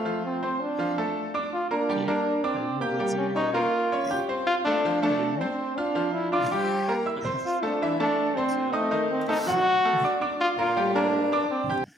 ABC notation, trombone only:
X:1
M:4/4
L:1/16
Q:1/4=162
K:Gdor
V:1 name="Trombone"
A,2 C4 D8 z2 | F2 D4 D4 C4 B,2- | B,2 _D2 _E2 F8 z2 | F2 D4 D4 C4 D2- |
D2 E2 F2 G4- G z4 z | F2 D4 D4 C4 A,2- | A,2 ^B,2 ^D2 ^F8 z2 | F2 F4 D6 C4 |]